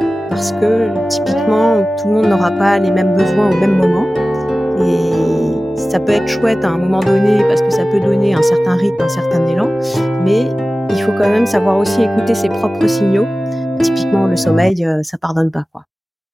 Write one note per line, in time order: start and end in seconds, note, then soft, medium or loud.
0.00 0.30 G2 medium
0.00 3.18 D3 medium
0.00 3.20 G3 medium
0.00 0.31 E4 medium
0.00 0.32 G4 loud
0.31 1.26 G2 medium
0.31 1.59 F4 medium
0.63 0.95 D4 soft
0.95 1.26 D4 soft
1.26 2.22 G2 medium
1.26 2.55 D4 medium
2.23 3.19 G2 medium
2.23 3.18 F4 medium
2.56 2.86 D4 soft
2.87 3.51 D4 soft
3.19 4.15 D2 medium
3.19 7.04 D3 soft
3.19 4.48 C4 soft
3.19 4.14 F#4 loud
3.51 3.82 B4 loud
3.82 4.79 A4 medium
4.15 5.10 D2 medium
4.15 5.12 F#4 medium
4.48 5.76 C4 soft
4.80 7.01 A4 soft
5.11 6.07 D2 medium
5.11 6.08 E4 medium
5.77 6.40 C4 soft
6.08 7.04 D2 medium
6.08 7.05 F#4 medium
6.42 7.01 C4 soft
7.05 8.00 C3 medium
7.05 8.02 G4 medium
7.39 7.70 A#4 medium
7.72 8.35 A4 medium
8.02 8.97 C3 medium
8.36 8.99 A#4 loud
8.98 9.92 C3 medium
8.98 10.59 C5 medium
9.31 10.89 G4 soft
9.63 9.94 E4 soft
9.93 10.86 C3 medium
9.93 10.91 E4 medium
10.26 10.57 C4 soft
10.58 10.86 C4 soft
10.89 11.85 G2 medium
10.89 11.85 G4 medium
11.23 11.53 B4 medium
11.54 12.50 A4 medium
11.86 12.82 G2 medium
11.86 12.80 G4 medium
12.18 12.79 F4 soft
12.51 12.79 B4 soft
12.81 13.79 C3 medium
12.81 13.78 E4 loud
13.15 14.70 C4 soft
13.80 14.12 C3 medium
13.80 14.70 E4 loud
14.13 14.44 A#2 medium
14.45 14.70 A2 medium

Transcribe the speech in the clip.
parce que typiquement, tout le monde n'aura pas les mêmes besoins au même moment. Et ça peut être chouette à un moment donné parce que ça peut donner un certain rythme, un certain élan, mais il faut quand même savoir aussi écouter ses propres signaux. Typiquement, le sommeil, euh, ça pardonne pas, quoi.